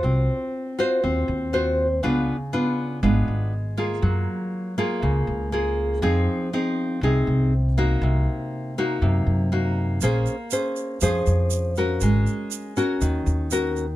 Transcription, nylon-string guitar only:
\new Staff \with { instrumentName = "Nylon-string guitar" } { \time 4/4 \key bes \minor \tempo 4 = 120 << { <f' ges' c''>4. <f' ges' c''>4. <f' ges' c''>8 r8 | <ces' d' f'>8 r8 <ces' d' f'>4 <ces' d' f'>4 r8 <bes f' aes'>8~ | <bes f' aes'>4. <bes f' aes'>4. <bes f' aes'>4 | <c' ees' aes'>4 <c' ees' aes'>4 <c' ees' aes'>4 r8 <bes ees' ges'>8~ |
<bes ees' ges'>4. <bes ees' ges'>4. <bes ees' ges'>4 | <des' aes' c''>8 r8 <des' aes' c''>4 <des' aes' c''>4. <des' ges' bes'>8~ | <des' ges' bes'>4. <des' ges' bes'>4. <des' ges' bes'>8 r8 | } \\ { c'2 c'2 | des2 aes2 | ges2 des2 | f2 c2 |
c2 c2 | bes2 f2 | aes2 ees2 | } >> }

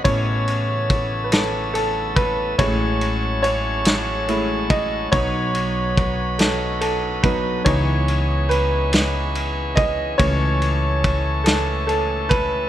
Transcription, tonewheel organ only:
<<
  \new Staff \with { instrumentName = "Tonewheel organ" } { \time 6/8 \key a \lydian \tempo 4. = 47 << { a'2. | a''2. | b'2. | gis'2. |
a'2. | } \\ { e'2.~ | e'2. | dis'2. | cis'2.~ |
cis'2. | } >> }
  \new Staff \with { instrumentName = "Tonewheel organ" } { \time 6/8 \key a \lydian << { b2. | cis'2. | b2.~ | b2. |
a2. | } \\ { cis2. | fis2.~ | fis2. | e2.~ |
e2. | } >> }
>>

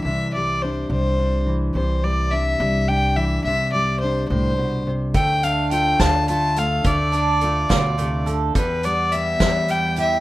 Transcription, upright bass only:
\new Staff \with { instrumentName = "Upright bass" } { \clef bass \time 6/8 \key c \major \tempo 4. = 71 c,4. c,4. | c,4. c,4. | c,4. c,4. | d,4. d,4. |
d,4. d,4. | e,4. e,4. | }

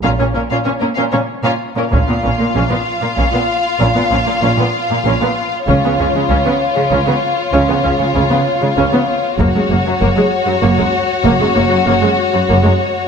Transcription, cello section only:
\new Staff \with { instrumentName = "Cello section" } { \clef bass \time 6/8 \key bes \phrygian \tempo 4. = 64 bes,16 bes,16 bes,16 bes,16 bes,16 bes,16 bes,16 bes,16 r16 bes,16 r16 bes,16 | bes,16 bes,16 bes,16 bes,16 bes,16 bes,16 r16 bes,16 bes,16 bes,16 r8 | bes,16 bes,16 bes,16 bes,16 bes,16 bes,16 r16 bes,16 bes,16 bes,16 r8 | des16 des16 des16 des16 des16 des16 r16 des16 des16 des16 r8 |
des16 des16 des16 des16 des16 des16 r16 des16 des16 des16 r8 | ges,16 ges,16 ges,16 ges,16 ges,16 ges,16 r16 ges,16 ges,16 ges,16 r8 | ges,16 ges,16 ges,16 ges,16 ges,16 ges,16 r16 ges,16 ges,16 ges,16 r8 | }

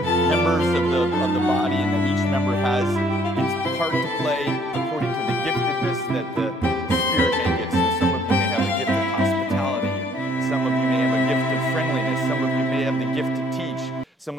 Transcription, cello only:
\new Staff \with { instrumentName = "Cello" } { \clef bass \time 3/4 \key c \major \tempo 4 = 107 f,2 fis,4 | g,2~ g,8 r8 | c8 c8 c8 c8 c8 c8 | b,8 b,8 b,8 b,8 c8 c8 |
e,8 e,8 e,8 e,8 f,8 f,8 | g,8 g,8 g,8 g,8 g,8 g,8 | c2.~ | c2. | }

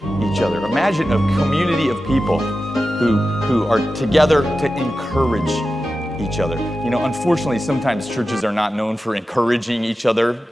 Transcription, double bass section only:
\new Staff \with { instrumentName = "Double bass section" } { \clef bass \time 3/4 \key aes \major \tempo 4 = 172 g,,4 r2 | g,,4 r2 | aes,,4 r2 | aes,,4 r2 |
f,,4 r2 | ees,4 r4 ees,4 | aes,,4 r2 | aes,,4 r2 | }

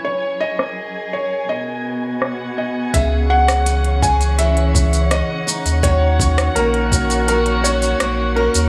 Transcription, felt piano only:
\new Staff \with { instrumentName = "Felt piano" } { \time 4/4 \key cis \dorian \tempo 4 = 83 cis''8 dis''4 cis''8 dis''4. dis''8 | e''8 fis''4 gis''8 e''4 dis''4 | cis''4 ais'4 ais'8 cis''4 ais'8 | }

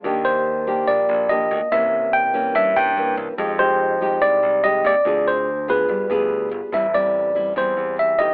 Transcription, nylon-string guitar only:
\new Staff \with { instrumentName = "Nylon-string guitar" } { \time 4/4 \key c \minor \tempo 4 = 144 << { <bes d' g'>4. <bes d' g'>4. <bes d' g'>8 r8 | <e bes des'>4. <e bes des'>4. <e bes des'>4 | <aes ees' g'>8 <aes ees' g'>4 <aes ees' g'>4. <aes ees' g'>8 r8 | <c' f' aes'>4 r8 <b f' aes'>4 <b f' aes'>4. |
\key a \minor <g c' e'>8 <g c' e'>4 <g c' e'>8 <g c' e'>4. <a dis' g'>8 | } \\ { ees2 bes,2 | c2 g,2 | f2 c2 | d2 g2 |
a,2 e2 | } >> }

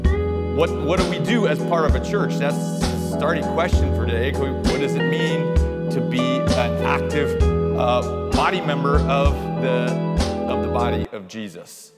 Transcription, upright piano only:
\new Staff \with { instrumentName = "Upright piano" } { \time 12/8 \key e \mixolydian \tempo 4. = 65 <b d' fis' gis'>8 <b d' fis' gis'>8 <b d' fis' gis'>8 <b d' fis' gis'>8 <b d' fis' gis'>8 <b d' fis' gis'>8 <b d' fis' gis'>8 <b d' fis' gis'>8 <b d' fis' gis'>8 <b d' fis' gis'>8 <b d' fis' gis' e''>8 <b d' fis' gis' gis''>8 | <b d' fis' gis'>8 <b d' fis' gis'>8 <b d' fis' gis'>8 <b d' fis' gis'>8 <b d' fis' gis'>8 <b d' fis' gis'>8 <b d' fis' gis'>8 <b d' fis' gis'>8 <b d' fis' gis'>8 <b d' fis' gis'>8 <b d' fis' gis'>8 <b d' fis' gis'>8 | <b d' fis' gis'>8 <b d' fis' gis'>8 <b d' fis' gis'>8 <b d' fis' gis'>8 <b d' fis' gis'>8 <b d' fis' gis'>8 <b d' fis' gis'>8 <b d' fis' gis'>8 <b d' fis' gis'>8 <b d' fis' gis'>8 <b d' fis' gis'>8 <b d' fis' gis'>8 | }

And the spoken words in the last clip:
what, what do we do as part of a church? That's the starting question for today. What does it mean to be an active uh, body member of the, of the body of Jesus?